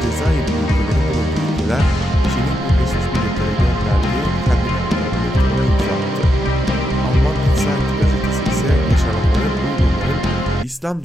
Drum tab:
CC |----------------|x-x-x-x-x-x-x-x-|x-x-x-x-x-x-x-x-|x-x-x-x-x-x-x-x-|
RD |x-x-x-x-x-x-x-x-|----------------|----------------|----------------|
SD |----o-------oooo|----o-------o---|----o-------o---|----o-------o---|
BD |--o---o-o-------|o--o----o-------|o--o----o-------|o--o----o-------|

CC |x-x-x-x-x-x-x-x-|x-x-x-x-x-x-x-x-|
RD |----------------|----------------|
SD |----o-------o---|----o-------o---|
BD |o--o----o-----o-|o--o----o-------|